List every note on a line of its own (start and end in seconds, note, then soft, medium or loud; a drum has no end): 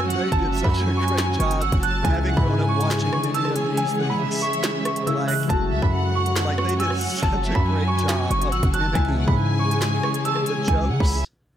0.00 0.17 F#2 loud
0.00 2.01 F#3 medium
0.00 2.04 G#3 medium
0.00 2.01 A3 medium
0.00 2.01 C#4 medium
0.00 2.01 F#4 medium
0.00 2.02 F#4 medium
0.00 downlifter medium
0.10 0.31 F#5 medium
0.10 closed hi-hat medium
0.32 0.63 F#1 loud
0.32 0.62 A5 loud
0.32 kick loud
0.32 closed hi-hat medium
0.53 0.74 E5 medium
0.64 1.37 F#2 loud
0.64 0.95 B5 medium
0.64 kick loud
0.75 1.58 G#5 medium
0.97 1.37 C#6 medium
1.08 closed hi-hat medium
1.18 snare loud
1.18 clap medium
1.18 closed hi-hat medium
1.40 1.63 F#1 loud
1.40 1.59 C#6 medium
1.40 closed hi-hat medium
1.51 closed hi-hat medium
1.61 1.72 G#1 loud
1.61 1.82 F#5 medium
1.61 1.80 E6 medium
1.61 closed hi-hat medium
1.72 2.03 F#1 loud
1.72 kick medium
1.72 closed hi-hat medium
1.83 2.04 A5 medium
1.83 2.02 F#6 medium
1.83 closed hi-hat medium
2.03 2.36 C#2 loud
2.03 5.05 C#3 medium
2.03 5.47 E3 medium
2.03 5.47 G#3 medium
2.03 5.06 G#3 medium
2.03 5.47 C#4 medium
2.03 5.47 G#4 medium
2.03 2.35 G#5 loud
2.03 kick loud
2.03 closed hi-hat medium
2.08 5.04 E4 medium
2.26 2.47 F#5 medium
2.37 3.10 G#2 loud
2.37 2.67 B5 medium
2.37 kick loud
2.48 3.30 G#5 loud
2.69 3.10 C#6 medium
2.81 closed hi-hat medium
2.91 snare loud
2.91 clap medium
2.91 closed hi-hat medium
3.13 3.32 C#6 medium
3.13 cross-stick loud
3.23 closed hi-hat medium
3.34 3.55 A5 medium
3.34 3.53 E6 medium
3.34 closed hi-hat medium
3.45 cross-stick medium
3.56 3.76 G#5 medium
3.56 closed hi-hat medium
3.77 4.08 G#5 loud
3.77 closed hi-hat medium
3.99 4.19 F#5 medium
4.10 4.40 B5 medium
4.20 5.03 E5 medium
4.42 4.83 C#6 medium
4.53 closed hi-hat medium
4.64 snare loud
4.64 clap medium
4.64 closed hi-hat loud
4.85 5.04 C#6 medium
4.85 cross-stick loud
4.85 closed hi-hat medium
4.96 closed hi-hat medium
5.06 5.55 C#3 soft
5.06 5.46 G#3 soft
5.06 5.51 E4 medium
5.06 5.26 E6 medium
5.06 closed hi-hat medium
5.28 5.47 F#6 medium
5.28 open hi-hat medium
5.47 5.73 F#1 loud
5.47 8.92 F#3 medium
5.47 8.95 G#3 medium
5.47 8.91 A3 medium
5.47 8.92 C#4 medium
5.47 8.92 F#4 medium
5.47 5.80 A5 loud
5.47 kick loud
5.47 closed hi-hat medium
5.53 8.93 F#4 medium
5.72 5.82 C#2 loud
5.72 5.92 E5 medium
5.82 7.08 F#2 loud
5.82 6.13 B5 medium
5.82 kick loud
5.93 6.75 F#5 medium
6.15 6.56 C#6 medium
6.26 closed hi-hat medium
6.36 snare loud
6.36 clap medium
6.36 closed hi-hat medium
6.58 6.77 C#6 medium
6.58 cross-stick loud
6.69 closed hi-hat medium
6.80 7.00 G#5 medium
6.80 6.99 E6 medium
6.80 closed hi-hat medium
6.90 cross-stick medium
7.01 7.22 F#5 medium
7.01 closed hi-hat medium
7.23 7.54 F#1 loud
7.23 7.53 A5 loud
7.23 kick loud
7.23 closed hi-hat medium
7.44 7.65 E5 medium
7.55 8.28 F#2 loud
7.55 7.85 B5 medium
7.55 kick loud
7.66 8.48 G#5 medium
7.88 8.28 C#6 medium
7.99 closed hi-hat medium
8.09 snare loud
8.09 clap medium
8.09 closed hi-hat medium
8.30 8.54 F#1 loud
8.30 8.49 C#6 medium
8.30 closed hi-hat medium
8.42 closed hi-hat medium
8.52 8.62 G#1 loud
8.52 8.73 F#5 medium
8.52 8.71 E6 medium
8.52 closed hi-hat medium
8.63 8.94 F#1 loud
8.63 kick medium
8.63 closed hi-hat medium
8.74 8.94 A5 medium
8.74 8.93 F#6 medium
8.74 closed hi-hat medium
8.93 9.26 C#2 loud
8.93 11.25 C#3 medium
8.93 11.25 E3 medium
8.93 11.25 G#3 medium
8.93 11.25 C#4 medium
8.93 11.25 G#4 medium
8.93 9.26 G#5 loud
8.93 kick loud
8.93 closed hi-hat medium
8.98 11.25 E4 medium
9.17 9.37 F#5 medium
9.28 10.00 G#2 loud
9.28 9.58 B5 medium
9.28 kick loud
9.39 10.21 G#5 loud
9.59 10.00 C#6 medium
9.71 closed hi-hat medium
9.82 snare loud
9.82 clap medium
9.82 closed hi-hat medium
10.03 10.22 C#6 medium
10.03 cross-stick loud
10.14 closed hi-hat medium
10.25 10.45 A5 medium
10.25 10.44 E6 medium
10.25 closed hi-hat medium
10.36 cross-stick medium
10.46 10.67 G#5 medium
10.46 closed hi-hat medium
10.68 10.91 C#2 loud
10.68 10.98 G#5 loud
10.68 kick loud
10.68 closed hi-hat medium
10.89 11.00 C#3 loud
10.89 11.10 F#5 medium
11.00 11.25 C#2 loud
11.00 11.25 B5 medium
11.00 kick loud
11.11 11.25 E5 medium